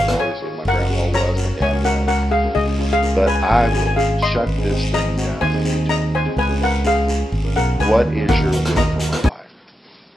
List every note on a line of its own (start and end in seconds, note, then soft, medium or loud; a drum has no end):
0.00 0.14 G#1 loud
0.00 0.16 F5 loud
0.08 cross-stick medium
0.08 closed hi-hat medium
0.18 0.33 F4 medium
0.18 0.33 G#4 medium
0.18 0.33 C#5 medium
0.18 0.63 C#5 medium
0.18 0.68 G#5 loud
0.42 0.63 F4 medium
0.42 0.64 G#4 medium
0.42 0.63 C#5 medium
0.65 1.50 F#1 loud
0.65 1.11 A#4 medium
0.65 1.16 F#5 loud
0.65 long guiro medium
0.78 0.85 C#4 medium
0.78 0.85 F#4 medium
0.78 0.85 A#4 medium
0.90 1.04 C#4 medium
0.90 1.04 F#4 medium
0.90 1.05 G#4 medium
1.14 1.28 C#4 medium
1.14 1.28 F#4 medium
1.14 1.29 A#4 medium
1.14 1.58 C#5 medium
1.14 1.59 A#5 loud
1.14 short guiro medium
1.36 1.58 C#4 medium
1.36 1.58 F#4 medium
1.36 1.58 A#4 medium
1.36 short guiro medium
1.60 2.46 C#2 loud
1.60 1.84 C#5 medium
1.60 1.86 G#5 loud
1.60 long guiro medium
1.73 1.80 C#4 medium
1.73 1.80 F#4 medium
1.73 1.80 A#4 medium
1.84 1.99 C#4 medium
1.84 1.99 F#4 medium
1.84 1.99 A#4 medium
1.84 2.06 A#4 medium
1.84 2.07 F#5 loud
1.84 short guiro medium
2.08 2.30 C#4 medium
2.08 2.30 F#4 medium
2.08 2.30 A#4 medium
2.08 2.30 C#5 medium
2.08 2.33 F#5 loud
2.08 short guiro medium
2.31 2.54 G#4 medium
2.31 2.56 F5 medium
2.44 2.56 C#4 medium
2.44 2.56 F#4 medium
2.44 2.56 A#4 medium
2.55 3.41 C#2 medium
2.55 2.89 G#4 medium
2.55 2.93 D#5 loud
2.55 long guiro medium
2.67 2.75 C#4 medium
2.67 2.74 F4 medium
2.67 2.75 G#4 medium
2.79 2.94 C#4 medium
2.79 2.94 F4 medium
2.79 2.94 G#4 medium
2.93 3.25 G#4 medium
2.93 3.29 F5 loud
3.02 3.18 C#4 medium
3.02 3.18 F4 medium
3.02 3.18 A#4 medium
3.02 short guiro medium
3.26 3.48 C#4 medium
3.26 3.48 F4 medium
3.26 3.48 G#4 medium
3.26 3.35 B4 medium
3.26 3.34 G#5 loud
3.26 short guiro medium
3.35 3.41 G#5 medium
3.42 3.48 G#5 medium
3.49 4.36 G#1 loud
3.49 3.56 G#5 medium
3.49 long guiro medium
3.57 3.64 G#5 medium
3.62 3.70 C#4 medium
3.62 3.70 F4 medium
3.62 3.70 G#4 medium
3.62 3.71 G#5 medium
3.72 3.89 C#4 medium
3.72 3.89 F4 medium
3.72 3.89 G#4 loud
3.72 3.77 G#5 medium
3.72 short guiro medium
3.78 3.86 G#5 medium
3.87 3.94 G#5 medium
3.96 4.20 C#4 medium
3.96 4.20 F4 medium
3.96 4.20 G#4 medium
3.96 4.22 F5 medium
3.96 short guiro medium
4.22 4.90 D#5 loud
4.22 4.96 C6 loud
4.34 4.46 C#4 medium
4.34 4.46 F4 medium
4.34 4.46 B4 medium
4.46 5.32 G#1 medium
4.46 long guiro medium
4.58 4.65 C4 medium
4.58 4.65 D#4 medium
4.58 4.66 G#4 medium
4.69 4.85 C4 medium
4.69 4.85 D#4 medium
4.69 4.85 G#4 loud
4.93 5.09 C4 medium
4.93 5.08 D#4 medium
4.93 5.09 G#4 medium
4.93 5.38 D#5 medium
4.93 5.44 A#5 loud
4.93 short guiro medium
5.17 5.39 C4 medium
5.17 5.39 D#4 medium
5.17 5.39 F#4 medium
5.17 short guiro medium
5.41 6.27 D#2 loud
5.41 5.86 C5 medium
5.41 5.86 G#5 loud
5.41 long guiro medium
5.54 5.61 C4 medium
5.54 5.61 D#4 medium
5.54 5.61 G#4 medium
5.65 5.80 C4 medium
5.65 5.80 D#4 medium
5.65 5.80 G#4 medium
5.65 short guiro medium
5.89 6.11 C4 medium
5.89 6.11 D#4 medium
5.89 6.11 G#4 medium
5.89 6.12 D#5 medium
5.89 6.12 A#5 loud
5.89 short guiro medium
6.15 6.37 C5 medium
6.15 6.38 G#5 loud
6.25 6.37 C4 medium
6.25 6.37 D#4 medium
6.25 6.37 G#4 medium
6.36 7.22 C#2 loud
6.36 6.60 B4 medium
6.36 6.63 G#5 loud
6.36 long guiro medium
6.49 6.56 C#4 medium
6.49 6.56 F4 medium
6.49 6.56 G#4 medium
6.60 6.76 C#4 medium
6.60 6.76 F4 medium
6.60 6.85 A#4 medium
6.60 6.76 B4 medium
6.60 6.87 F#5 loud
6.85 7.00 C#4 medium
6.85 7.00 F4 medium
6.85 7.00 G#4 medium
6.85 7.54 G#4 medium
6.85 7.54 F5 loud
6.85 short guiro medium
7.07 7.30 C#4 medium
7.07 7.30 F4 medium
7.07 7.30 G#4 medium
7.07 short guiro medium
7.32 7.54 G#1 loud
7.32 long guiro medium
7.44 7.51 C#4 medium
7.44 7.52 F4 medium
7.44 7.52 A#4 medium
7.56 7.78 B1 medium
7.56 7.71 C#4 medium
7.56 7.71 F4 medium
7.56 7.71 G#4 medium
7.56 7.79 A#4 medium
7.56 7.81 F#5 medium
7.56 short guiro medium
7.79 8.02 C#2 medium
7.79 8.01 C#4 medium
7.79 8.01 F4 medium
7.79 8.01 G#4 medium
7.79 8.25 B4 medium
7.79 8.25 G#5 loud
7.79 short guiro medium
8.04 8.26 D#2 medium
8.15 8.27 C#4 medium
8.15 8.28 F4 medium
8.15 8.28 G#4 medium
8.28 9.14 D#2 loud
8.28 8.73 A#4 medium
8.28 8.78 F#5 loud
8.28 kick loud
8.28 closed hi-hat medium
8.28 long guiro medium
8.40 8.47 D#4 medium
8.40 8.47 F#4 medium
8.40 8.47 A#4 medium
8.50 8.66 D#4 medium
8.50 8.66 F#4 medium
8.50 8.66 A#4 medium
8.50 closed hi-hat medium
8.65 cross-stick medium
8.65 closed hi-hat medium
8.74 8.90 D#4 medium
8.74 8.90 F#4 medium
8.74 8.90 A#4 loud
8.74 9.21 D#5 medium
8.74 9.26 A#5 loud
8.74 kick medium
8.74 closed hi-hat medium
8.74 short guiro medium
8.99 9.21 D#4 medium
8.99 9.21 F#4 medium
8.99 9.21 A#4 medium
8.99 closed hi-hat medium
8.99 short guiro medium
9.12 cross-stick medium
9.12 closed hi-hat medium
9.23 9.29 A#1 loud
9.23 9.29 D#5 medium
9.23 9.29 G#5 medium
9.23 kick loud
9.23 closed hi-hat medium
9.23 long guiro medium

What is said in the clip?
I've always, you know, my grandpa was, my dad was. But I will shut this thing down if you tell me to. What is your will for my life?